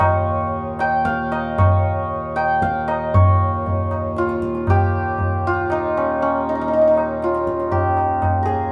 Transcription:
Already playing: D#2 A#2 F4 G4 A#4 D#5 F5 G5
0.00 C#5, tabla na, tabla ge
0.79 G5, tabla na
1.05 F5, tabla ke
1.32 D#5, tabla na
1.58 C#5, tabla na, tabla ge
2.36 G5, tabla na
2.62 F5, tabla ke
2.88 D#5, tabla na
3.14 D#2 A#2 C#5, tabla tin, tabla ge
3.66 tabla tin, tabla ge
3.91 tabla na
4.17 F4, tabla te
4.29 tabla te
4.42 tabla ke
4.55 tabla te
4.67 G4, tabla na, tabla ge
5.19 tabla tin, tabla ge
5.47 F4
5.70 D#4, tabla na
5.97 C#4
6.21 C#4, tabla tin
6.49 D#4
6.55 D#4
6.61 D#4
6.68 D#4, tabla tin
6.73 D#4
6.81 D#4
6.87 D#4
6.97 tabla na
7.22 F4, tabla te
7.35 tabla te
7.47 tabla ke
7.60 tabla te
7.71 G4, tabla tin, tabla ge
7.97 tabla na
8.22 tabla na, tabla ge
8.43 G#4 A#4
8.47 tabla te

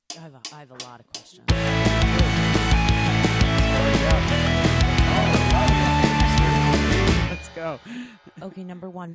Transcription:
0.10 closed hi-hat
0.45 closed hi-hat
0.80 closed hi-hat
1.15 closed hi-hat
1.48 A1 A2 E3 A3 C#4 E4 C#5, kick, crash
1.67 E5, crash
1.84 A1 A2 E3 A3 C#4 E4, snare, crash
2.01 A2 E3 A3 C#4 E4 F#5, kick, crash
2.18 A1 A2 E3 A3 C#4 E4, kick, crash
2.36 A1, crash
2.53 A1 A2 E3 A3 C#4 E4, snare, crash
2.70 A2 E3 A3 C#4 E4, kick, crash
2.74 G#5
2.88 A1 A2 E3 A3 C#4 E4, kick, crash
3.06 A1 F#5, crash
3.23 A1 A2 E3 A3 C#4 E4, snare, crash
3.40 A1 A2 E3 A3 C#4 E4 E5, kick, crash
3.57 A1 A2 E3 A3 C#4 E4 E5, kick, crash
3.76 A1 C#5, crash
3.92 A1 A2 E3 A3 C#4 E4, snare, crash
4.10 E1 E2 B2 E3 G#3 B3 E4, kick, crash
4.28 E1 E2 B2 E3 G#3 B3 E4, crash
4.32 D5
4.46 E5, crash
4.62 E1 E2 B2 E3 G#3 B3 E4, snare, crash
4.80 E2 B2 E3 G#3 B3 E4 F#5, kick, crash
4.97 E1 E2 B2 E3 G#3 B3 E4, kick, crash
5.16 E1, crash
5.27 G#5
5.33 E1 E2 B2 E3 G#3 B3 E4, snare, crash
5.49 E2 B2 E3 G#3 B3 E4, kick, crash
5.54 A5
5.67 D2 D3 F#3 A3 D4, kick, crash
5.85 D2, crash
6.02 D2 D3 F#3 A3 D4, snare, crash
6.19 D2 D3 F#3 A3 D4, kick, crash
6.36 D2 D3 F#3 A3 D4, kick, crash
6.55 D2, crash
6.71 D2 D3 F#3 A3 D4, snare, crash
6.89 G#1 D3 F#3 A3 D4, snare
7.07 A1 A2 E3 A3 C#4 E4, snare, floor tom, splash

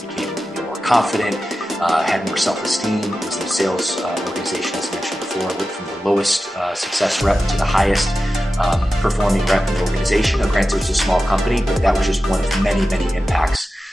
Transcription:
Already playing: E3 G3 A#3 D4 E4 G4 A#4, riser
0.09 D4 E4 G4 A#4 E5
0.17 G3 A#3 D4 E4 A#4, snare, closed hi-hat
0.23 closed hi-hat
0.28 A#4 D5
0.37 D4 E4 G4 A#4 E5, snare, closed hi-hat
0.55 G3 A#3 D4 E4 G4 A#4 C5 G5, closed hi-hat
0.75 D4 E4 G4 A#4 A5, closed hi-hat
0.84 G3 A#3 C4 D4 E4 A4 A#4
0.94 snare, closed hi-hat
1.04 D4 E4 G4 A#4 G5
1.11 F3 G3 A3 C4 E4 F4 G4 A4 E5 F5, snare, closed hi-hat
1.23 high woodblock
1.32 C4 F4 G4 A4 E5, snare, closed hi-hat
1.42 A4 F5
1.51 snare, closed hi-hat
1.61 C4 F4 G4 A4 E5, high woodblock
1.68 G3 C4 E4 F4 A4 F5 A5, snare, open hi-hat
1.75 closed hi-hat
1.89 C4 F4 G4 A4 E5, snare, closed hi-hat
1.99 F5 A5
2.08 C4 F4 G4 A4 F5, snare, closed hi-hat
2.27 C4 F4 G4 A4 F5 G5, snare, closed hi-hat
2.36 G3 C4 E4 F4 A4
2.46 snare, closed hi-hat
2.56 C4 F4 G4 A4 F5
2.63 G3 C4 E4 F4 G4 A4 E5, snare, closed hi-hat
2.84 C4 F4 G4 A4 E5 F5, snare, closed hi-hat
3.03 snare, closed hi-hat
3.12 C4 F4 G4 A4 E5, high woodblock
3.20 G3 C4 E4 F4, snare, open hi-hat
3.24 A4, closed hi-hat
3.32 F4 D5
3.41 C4 F4 G4 A4 E5, snare, closed hi-hat
3.51 high woodblock
3.60 C4 F4 G4 A4 C5 F5, snare, closed hi-hat
3.79 A#3 F4 G4 A4 F5, snare, closed hi-hat
3.88 G3 A#3 D4 F4 A4 A#4 D5
3.98 G3 A#3 F4 A4, snare, closed hi-hat
4.08 A#3 F4 G4 A4 E5
4.15 G3 A#3 D4 F4 G4 A4 A#4 D5 G5, snare, closed hi-hat
4.19 A4
4.27 snare, high woodblock
4.36 A#3 F4 G4 A4 D5, snare, closed hi-hat
4.46 A#4 G5, snare
4.55 snare, closed hi-hat
4.65 A#3 F4 G4 A4 D5, snare, high woodblock
4.72 G3 A#3 D4 F4 G5 A#5, snare, open hi-hat
4.76 A4, closed hi-hat
4.84 snare
4.93 A#3 F4 G4 A4 D5, snare, closed hi-hat
5.03 G5 A#5, snare
5.12 A#3 F4 G4 A4 E5, snare, closed hi-hat
5.22 snare
5.31 A#3 F4 G4 A4 A#4 F5 G5, snare, closed hi-hat
5.40 G3 A#3 D4 F4 A4, snare
5.50 snare, closed hi-hat
5.60 A#3 F4 G4 A4 A#4 E5 G5, snare
5.69 A#3 F4 G4 A4 D5
5.88 A#3 F4 G4 A4 D5
6.17 A#3 F4 G4 A4 D5
6.45 A#3 F4 G4 A4 D5, reverse cymbal
6.83 A#3 F4 G4 A4 F5, snare
6.93 snare
7.12 snare
7.21 D1 D4 F4 A4 C5 D5 E5 F5, kick, closed hi-hat, crash, impact
7.30 high woodblock
7.40 D4 F4 A4 C5 E5, closed hi-hat
7.50 D5 F5
7.59 closed hi-hat
7.68 D4 F4 A4 C5 E5, high woodblock
7.78 F5 A5, kick, open hi-hat
7.97 D4 F4 A4 C5 E5, clap, closed hi-hat
8.07 F5 A5
8.16 D4 F4 A4 C5 F5, closed hi-hat
8.35 D4 F4 A4 C5 D5 F5 G5, closed hi-hat
8.54 closed hi-hat
8.63 D4 F4 A4 C5 D5 F5
8.72 D4 F4 A4 C5 E5, kick, closed hi-hat
8.82 high woodblock
8.91 D4 F4 A4 C5 D5 E5 F5, closed hi-hat
9.10 closed hi-hat
9.20 D4 F4 A4 C5 E5, high woodblock
9.29 open hi-hat
9.39 F4 D5
9.48 D4 F4 A4 C5 E5, clap, closed hi-hat
9.58 high woodblock
9.67 D4 F4 A4 C5 F5, closed hi-hat
9.77 clap
9.86 D4 E4 G4 A#4 A5, closed hi-hat
9.96 A#4 D5
10.05 E1, closed hi-hat
10.15 D4 E4 G4 A#4 G5
10.24 D4 E4 G4 A#4 E5, kick, closed hi-hat
10.34 high woodblock
10.43 D4 E4 G4 A#4 E5, closed hi-hat
10.53 G4 E5
10.62 closed hi-hat
10.72 D4 E4 G4 A#4 E5, high woodblock
10.81 E5 G5, kick, open hi-hat
11.00 D4 E4 G4 A#4 E5, clap, closed hi-hat
11.10 E5 G5
11.19 D4 E4 G4 A#4 G5, closed hi-hat
11.38 D4 E4 G4 A#4 E5 A5, closed hi-hat
11.57 closed hi-hat
11.67 D4 E4 G4 A#4 E5 G5
11.76 kick, closed hi-hat
11.86 high woodblock
11.95 D4 E4 G4 A#4 E5, closed hi-hat
12.14 closed hi-hat
12.24 D4 E4 G4 A#4 E5, high woodblock
12.33 open hi-hat
12.43 A#4 D5
12.52 D4 E4 G4 A#4 E5, clap, closed hi-hat
12.62 high woodblock
12.71 E4 C5, closed hi-hat
12.81 clap
12.90 D4 E4 G4 A#4 A5, closed hi-hat
13.00 C4 A4
13.09 closed hi-hat
13.28 F1 C4 F4 G4 A4 E5 F5, kick, closed hi-hat
13.38 high woodblock
13.47 C4 F4 G4 A4 E5, closed hi-hat

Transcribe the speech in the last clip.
Became you know more confident, uh, had more self esteem. Was in a sales uh, organization, as I mentioned before. Went from the lowest uh, success rep to the highest um, performing rep in the organization. Now, granted, it was a small company, but that was just one of many, many impacts